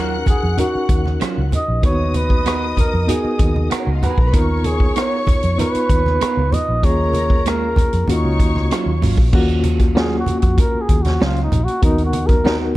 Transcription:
Already playing: D#2 F#3 C#4 D#4 F4 F#4 A#4 F#5 F#6
0.26 G#4, muted fingered electric bass stroke, kick, cross-stick, closed hi-hat, high conga, low conga
0.43 F2
0.57 C#4 D#4 F#4 A#4, closed hi-hat, muted conga, low conga
0.75 muted fingered electric bass stroke
0.89 D#2, kick, closed hi-hat, muted conga
1.05 cross-stick, high conga
1.20 F#3 C#4 F4, muted fingered electric bass stroke, cross-stick, closed hi-hat, muted conga
1.38 C#2
1.52 D#5, closed hi-hat, high conga, low conga
1.68 A#1
1.83 D#2 B3 D#4 F#4 B4 C#5 D#5 D#6, kick, closed hi-hat
2.14 B4, closed hi-hat, muted conga, high conga
2.30 kick
2.46 B3 F#4 A#4, cross-stick, closed hi-hat, muted conga
2.77 A#4, muted fingered electric bass stroke, kick, closed hi-hat, muted conga, high conga, low conga
2.94 F2
3.07 B3 D#4 F#4 G#4 A#4, closed hi-hat, muted conga, low conga
3.24 muted fingered electric bass stroke
3.39 D#2, kick, closed hi-hat
3.56 high conga
3.70 B3 F#4 A#4, muted fingered electric bass stroke, cross-stick, closed hi-hat
3.78 C#4 C#5
3.87 C#2 D#4 D#5
3.95 F4 F5
4.02 B3 F#4 A#4 B4 F#5, closed hi-hat, muted conga, high conga, low conga
4.11 G#4 G#5
4.18 A#1 A#4 A#5, kick
4.26 B4 B5
4.33 D#2 B3 D#4 F4 A#4 C#5 C#6, kick, closed hi-hat
4.64 G#4, closed hi-hat, high conga
4.80 kick
4.96 B3 F4 A#4 C#5, cross-stick, closed hi-hat, muted conga
5.27 muted fingered electric bass stroke, kick, closed hi-hat, muted conga, high conga, low conga
5.43 F2, closed hi-hat
5.58 B3 D#4 F4 B4, closed hi-hat, low conga
5.75 muted fingered electric bass stroke, closed hi-hat
5.89 D#2, kick, closed hi-hat, muted conga
6.06 cross-stick, high conga
6.21 B3 F4 A#4, muted fingered electric bass stroke, cross-stick, closed hi-hat, muted conga
6.37 C#2
6.52 D#5, closed hi-hat, muted conga, high conga, low conga
6.69 A#1
6.82 D#2 A#3 C#4 F4 G#4 A#4 C#5 A#5, kick, closed hi-hat, muted conga
7.13 closed hi-hat, high conga
7.30 kick
7.46 G#3 A#3 F4 A#4, cross-stick, closed hi-hat, muted conga
7.76 muted fingered electric bass stroke, kick, closed hi-hat, muted conga, high conga, low conga
7.93 F2, closed hi-hat
8.08 D#2 A#3 C#4 D#4 F4 F#4 C#5 C#6, closed hi-hat, muted conga, low conga
8.24 C#2
8.40 D#2, kick, closed hi-hat, muted conga
8.55 C#2, cross-stick, high conga
8.71 F#3 C#4 F4, cross-stick, closed hi-hat, muted conga
8.86 D#2
9.02 G#1 F#3 C#4 F4, open hi-hat, muted conga, high conga, low conga
9.18 A#1, kick
9.33 D#2 A#3 C#4 F4 F#4, kick, crash, muted conga
9.48 closed hi-hat
9.63 closed hi-hat, muted conga, high conga
9.79 kick, closed hi-hat
9.95 F#3 A#3 C#4 F4 F#4 G#4, snare, muted conga
10.19 F#4
10.26 muted fingered electric bass stroke, closed hi-hat, muted conga, high conga, low conga
10.41 F2 F#4, kick, closed hi-hat
10.58 A#4, kick, closed hi-hat, muted conga, low conga
10.75 muted fingered electric bass stroke
10.81 G#4
10.89 D#2, kick, closed hi-hat, high conga
11.02 F#4, closed hi-hat, high conga
11.06 snare
11.21 C#2 F#3 C#4 F4, snare, muted conga
11.36 closed hi-hat
11.43 D#4
11.52 A#1, closed hi-hat, muted conga, high conga, low conga
11.64 F#4, closed hi-hat
11.82 D#2 B3 D#4 F#4 A#4, kick, closed hi-hat
11.98 closed hi-hat
12.05 F#4
12.13 closed hi-hat, high conga
12.27 A#4, kick, closed hi-hat
12.44 B3 D#4 F#4 A#4, snare, muted conga

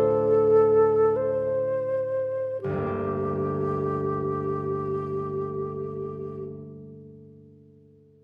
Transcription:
Already playing: D2 A2 D4 F4 A4 C5
1.16 C5
2.61 G1 G4
2.69 D2
2.73 G3
2.78 A#3 D4
2.86 G4

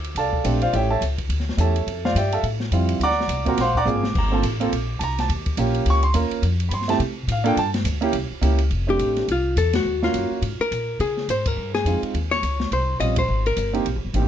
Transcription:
Already playing: D2
0.04 ride
0.15 C2 A4 D5 F5 A5, ride
0.33 kick
0.44 A#1 A3 C4 D4 G4, hi-hat pedal, ride
0.62 F4 C5 D5 F5, ride
0.72 A1 A3 C#4 E4 G4 C#5 E5 G5, ride
0.90 A4 C#5 E5 A5
1.01 C#2, hi-hat pedal, ride
1.18 kick, ride
1.29 D2, ride
1.40 snare
1.49 snare
1.57 E2 A3 C#4 E4 G4 A4 C#5 E5 A5, hi-hat pedal, ride
1.76 ride
1.87 F2, ride
2.05 F4 C5 D5 F5, snare
2.15 G2 G4 D5 E5 G5, hi-hat pedal, ride
2.32 A4 E5 F5 A5, ride
2.43 A2, ride
2.60 snare
2.71 F2 G3 C4 E4 F4, hi-hat pedal, ride
2.89 ride
3.00 D2 D6, ride
3.04 D5 F#5 A#5
3.11 snare
3.20 snare
3.28 C2, hi-hat pedal, ride
3.45 A#3 C4 F4 F#4 A#4 F5 F#5 A#5, kick, ride
3.57 A#1 C6, snare, ride
3.61 C5 F5 F#5
3.75 D5 F#5 A#5 D6, kick
3.85 G#1 A#3 C4 F4 G#4, floor tom, hi-hat pedal
4.04 snare
4.15 G1 A#5, kick, crash
4.32 A#3 C4 F4 A4 A5
4.43 A1, hi-hat pedal, ride
4.60 A#3 C4 F4 A4, ride
4.72 A#1, ride
4.99 C2 A5, hi-hat pedal, ride
5.03 A#5
5.18 A5, snare, ride
5.29 D#2, ride
5.46 kick, ride
5.57 A#1 A#3 C#4 F4 G4, hi-hat pedal, ride
5.74 ride
5.86 C#2, ride
5.90 C#6
6.03 C6, ride
6.14 D#2 A#3 C#4 F4 A#4, hi-hat pedal, ride
6.31 muted upright bass stroke, ride
6.42 F2, ride
6.60 ride
6.69 G2 B5, hi-hat pedal, ride
6.74 C6
6.81 snare
6.88 A3 C4 E4 G4 A5, snare, ride
6.99 C3, ride
7.27 A2, hi-hat pedal, ride
7.32 F5
7.44 A#3 D4 F4 A4 G5, ride
7.57 G2 A5, ride
7.74 snare, ride
7.84 D2, hi-hat pedal, ride
8.01 A#3 C#4 E4 G4, ride
8.13 C2, ride
8.30 muted upright bass stroke
8.41 C#2 A#3 C#4 E4 G4, hi-hat pedal, ride
8.59 ride
8.70 F1, ride
8.87 A3 C4 D4 G4
8.99 A1, hi-hat pedal, ride
9.17 snare, ride
9.28 C2 F4, ride
9.56 E2 A4, hi-hat pedal, ride
9.73 F#4, snare, ride
9.85 D#2
10.02 A#3 C#4 F4 F#4, snare
10.14 F#2, hi-hat pedal, ride
10.31 muted upright bass stroke
10.42 G#2, ride
10.59 A#4, muted upright bass stroke
10.71 A#2, hi-hat pedal, ride
10.99 C#3 G#4, ride
11.17 snare
11.28 G#2 C5, hi-hat pedal, ride
11.46 A#4, kick, ride
11.56 G2
11.75 G#4, snare
11.85 F2 G#3 C4 D#4 F4, hi-hat pedal, ride
12.02 muted upright bass stroke, ride
12.14 D#2, ride
12.31 C#5, snare
12.42 C#2, hi-hat pedal, ride
12.60 snare
12.71 C2 C5, ride
13.00 A#1 G3 C4 C#4 F4 D#5, hi-hat pedal, ride
13.16 C5, kick, ride
13.28 G#1
13.46 A#4, ride
13.56 G1, hi-hat pedal, ride
13.73 A#3 C4 D#4 G4, ride
13.85 A#1, ride
13.95 G#1
14.05 G1
14.13 G#1 A#3 C4 D#4 G4, hi-hat pedal, ride

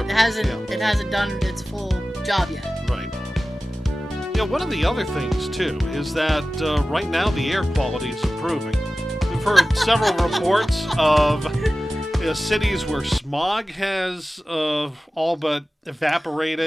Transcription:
Already playing: A1 G4
0.20 A1 B4, closed hi-hat
0.31 closed hi-hat
0.44 A2, kick, snare, closed hi-hat
0.68 A2 C5, closed hi-hat
0.80 closed hi-hat
0.93 A1 C5, kick, closed hi-hat
1.17 A1 B4, closed hi-hat
1.30 closed hi-hat
1.41 A1, kick, snare, closed hi-hat
1.66 A1, closed hi-hat
1.78 closed hi-hat
1.90 B1 B4, kick, closed hi-hat
2.15 B1 D5, closed hi-hat
2.27 closed hi-hat
2.38 F#1, kick, snare, closed hi-hat
2.63 F#1 E5, closed hi-hat
2.76 closed hi-hat
2.88 B1 E5, kick, closed hi-hat
3.12 B1 D5, closed hi-hat
3.25 closed hi-hat
3.36 B1, kick, snare, closed hi-hat
3.61 B1, closed hi-hat
3.73 closed hi-hat
3.85 D2 D4, kick, closed hi-hat
4.10 D2 F#4, closed hi-hat
4.22 closed hi-hat
4.34 A1, kick, snare, closed hi-hat
4.59 A1 A4, closed hi-hat
4.71 closed hi-hat
4.83 D2 A4, kick, closed hi-hat
5.07 D2 F#4, closed hi-hat
5.20 closed hi-hat
5.32 D2, kick, snare, closed hi-hat
5.56 D2, closed hi-hat
5.68 closed hi-hat
5.80 B1 E4, kick, closed hi-hat
5.93 closed hi-hat
6.05 B1, closed hi-hat
6.17 closed hi-hat
6.29 F#1 F#4, kick, snare, closed hi-hat
6.41 closed hi-hat
6.54 F#1, closed hi-hat
6.66 closed hi-hat
6.77 E2 G#4, kick, closed hi-hat
7.02 E2, closed hi-hat
7.14 closed hi-hat
7.26 E2 G#4, kick, snare, closed hi-hat, high tom
7.39 closed hi-hat, high tom
7.51 E2, closed hi-hat
7.63 closed hi-hat, mid tom
7.75 A1 A4, kick, closed hi-hat, crash, cabasa
8.00 A1, closed hi-hat, cabasa
8.12 closed hi-hat, cabasa
8.24 A2, kick, snare, clap, closed hi-hat, cabasa
8.37 closed hi-hat, cabasa
8.49 A2, closed hi-hat, cabasa
8.61 closed hi-hat, cabasa
8.73 A1 C5, kick, closed hi-hat, cabasa
8.86 closed hi-hat
8.97 A1, closed hi-hat, cabasa
9.09 closed hi-hat, cabasa
9.22 A1 A4, kick, snare, clap, closed hi-hat, cabasa
9.34 high tom, cabasa
9.46 A1, closed hi-hat, cabasa
9.58 closed hi-hat, cabasa
9.70 A1 A4, kick, closed hi-hat, cabasa
9.95 A1 G4, closed hi-hat, high tom, cabasa
10.08 closed hi-hat, cabasa
10.18 A2 F#4, kick, snare, clap, closed hi-hat, cabasa
10.31 closed hi-hat, cabasa
10.44 A2, closed hi-hat, cabasa
10.56 closed hi-hat, cabasa
10.68 A1 E4, kick, closed hi-hat, cabasa
10.81 closed hi-hat
10.93 A1, closed hi-hat, high tom, cabasa
11.05 closed hi-hat, cabasa
11.17 A1 G4, kick, snare, clap, closed hi-hat, cabasa
11.30 high tom, cabasa
11.42 A1, closed hi-hat, cabasa
11.53 closed hi-hat, high tom, cabasa
11.66 D2 A4, kick, closed hi-hat, cabasa
11.90 D2, closed hi-hat, cabasa
12.02 closed hi-hat, cabasa
12.14 A1, kick, snare, clap, closed hi-hat, cabasa
12.26 closed hi-hat, cabasa
12.39 A1, closed hi-hat, cabasa
12.51 closed hi-hat, cabasa
12.63 D2 B4, kick, closed hi-hat, cabasa
12.75 closed hi-hat
12.88 D2, closed hi-hat, cabasa
13.00 closed hi-hat, cabasa
13.12 D2 A4, kick, snare, clap, closed hi-hat, cabasa

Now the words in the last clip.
it better. hasn't. Yeah. It hasn't done its full job yet. Right. Yeah, one of the other things too is that uh, right now the air quality is improving. We've heard several reports of you know, cities where smog has uh, all but evaporated.